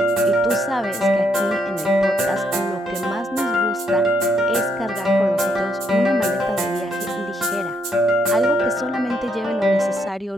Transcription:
0.00 0.15 A#2 medium
0.00 0.79 C4 medium
0.00 0.84 F4 medium
0.00 0.33 A#4 medium
0.00 0.99 F5 medium
0.08 shaker soft
0.16 0.56 A#2 medium
0.16 shaker soft
0.33 1.60 A#4 medium
0.50 2.18 C3 medium
0.50 shaker medium
0.83 1.51 G4 medium
0.93 shaker soft
1.01 1.84 G3 medium
1.34 2.36 C4 medium
1.34 2.86 F4 medium
1.34 shaker medium
1.51 2.02 G4 medium
1.78 shaker soft
1.85 2.58 G3 medium
2.03 3.44 G4 medium
2.19 2.58 C3 medium
2.19 shaker medium
2.36 3.03 C4 medium
2.52 3.59 F3 medium
2.52 shaker medium
2.86 4.05 C5 medium
2.95 shaker soft
3.03 4.83 C4 medium
3.37 4.89 F4 medium
3.37 4.37 A#4 medium
3.37 shaker medium
3.54 4.04 F5 medium
3.79 shaker soft
3.88 4.20 A#2 medium
4.05 5.05 F5 medium
4.21 4.60 A#2 medium
4.21 shaker medium
4.38 5.65 A#4 medium
4.54 6.21 C3 medium
4.54 shaker medium
4.89 5.55 G4 medium
4.96 shaker soft
5.05 5.88 G3 medium
5.38 6.40 C4 medium
5.38 6.89 F4 medium
5.38 shaker medium
5.55 6.05 G4 medium
5.81 shaker soft
5.89 6.62 G3 medium
6.05 7.46 G4 medium
6.22 6.62 C3 medium
6.22 shaker medium
6.40 7.07 C4 medium
6.58 7.64 F3 medium
6.58 shaker medium
6.75 shaker soft
6.91 8.10 C5 medium
6.91 shaker soft
7.01 shaker soft
7.07 8.87 C4 medium
7.07 shaker soft
7.41 8.92 F4 medium
7.41 shaker medium
7.51 shaker soft
7.84 shaker medium
7.92 8.24 A#2 medium
8.08 9.08 F5 medium
8.25 8.65 A#2 medium
8.25 shaker medium
8.43 9.71 A#4 medium
8.59 10.09 C3 medium
8.77 9.27 D#4 soft
8.94 10.09 G4 medium
9.10 9.79 C4 medium
9.28 10.09 D#4 medium
9.44 10.09 D4 soft
9.62 10.09 G3 medium
9.79 10.09 C4 medium
9.97 10.09 A4 soft

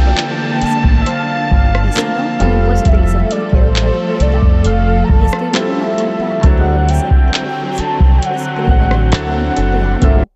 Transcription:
0.00 2.37 D3 medium
0.00 0.55 F3 medium
0.00 0.56 A#3 medium
0.00 2.37 A#3 medium
0.00 0.56 C4 medium
0.00 0.59 D4 medium
0.00 0.56 A4 medium
0.00 0.65 G5 loud
0.00 2.38 A5 medium
0.00 downlifter medium
0.17 1.45 D5 medium
0.17 clap loud
0.62 1.00 A5 loud
0.62 muted fingered electric bass stroke soft
0.62 closed hi-hat medium
0.84 1.02 A1 medium
0.84 kick medium
1.02 1.10 E5 medium
1.06 2.34 C5 medium
1.06 1.52 F5 loud
1.06 closed hi-hat medium
1.51 1.87 G1 medium
1.51 1.94 F5 loud
1.51 kick medium
1.75 cross-stick loud
1.95 2.40 F3 medium
1.95 2.40 A#3 medium
1.95 2.39 C4 medium
1.95 2.41 D4 medium
1.95 2.41 A#4 medium
1.95 2.89 F5 loud
1.95 clap loud
1.95 closed hi-hat medium
2.40 2.77 F1 loud
2.40 6.39 F3 medium
2.40 3.83 G3 medium
2.40 6.39 A3 medium
2.40 3.84 C4 medium
2.40 3.84 F4 medium
2.40 6.39 A4 medium
2.40 3.85 A4 medium
2.40 closed hi-hat medium
2.85 3.22 F1 loud
2.85 3.33 E5 loud
2.85 kick loud
2.85 closed hi-hat medium
3.31 3.56 D5 loud
3.31 closed hi-hat medium
3.52 3.89 A1 medium
3.52 4.23 C5 loud
3.52 kick loud
3.76 clap loud
4.20 4.38 C2 medium
4.20 4.65 D5 loud
4.20 closed hi-hat medium
4.42 4.66 F2 medium
4.42 kick loud
4.64 5.01 F1 medium
4.64 5.06 F5 loud
4.64 closed hi-hat medium
5.04 5.12 A#5 medium
5.09 5.27 G1 medium
5.09 5.57 A5 loud
5.09 kick medium
5.33 cross-stick loud
5.53 6.18 G3 medium
5.53 6.18 C4 medium
5.53 6.18 E4 medium
5.53 6.19 F4 medium
5.53 5.61 G4 medium
5.53 6.47 E5 loud
5.53 clap loud
5.53 closed hi-hat medium
5.62 6.22 A4 medium
5.98 closed hi-hat medium
6.43 6.98 D2 loud
6.43 9.98 D3 medium
6.43 7.72 F#3 medium
6.43 9.98 F#3 medium
6.43 9.98 C4 medium
6.43 7.72 C4 medium
6.43 7.72 D4 medium
6.43 7.72 E4 medium
6.43 7.73 A4 medium
6.43 6.92 F#5 loud
6.43 kick loud
6.43 closed hi-hat medium
6.89 7.81 G5 loud
6.89 closed hi-hat medium
7.10 muted fingered electric bass stroke soft
7.10 kick loud
7.34 clap loud
7.78 8.20 A5 loud
7.78 muted fingered electric bass stroke medium
7.78 closed hi-hat medium
8.00 8.18 C2 medium
8.00 kick medium
8.18 8.27 G5 medium
8.22 8.69 F#5 loud
8.22 closed hi-hat medium
8.67 9.13 A1 loud
8.67 9.10 F#5 loud
8.67 kick medium
8.91 cross-stick medium
9.11 9.49 D2 loud
9.11 9.76 F#3 medium
9.11 9.76 C4 medium
9.11 9.77 D4 medium
9.11 9.77 E4 medium
9.11 9.77 A4 medium
9.11 10.06 F#5 loud
9.11 clap loud
9.11 closed hi-hat medium
9.56 9.93 F#1 medium
9.56 10.24 A4 medium
9.56 closed hi-hat medium
10.01 10.24 G1 loud
10.01 10.24 C3 medium
10.01 10.24 G3 medium
10.01 10.08 A3 medium
10.01 10.24 A#3 medium
10.01 10.24 C4 medium
10.01 10.24 D4 medium
10.01 10.24 F4 medium
10.01 10.24 A4 medium
10.01 10.24 E5 loud
10.01 kick loud
10.01 closed hi-hat medium
10.08 10.24 A#3 medium

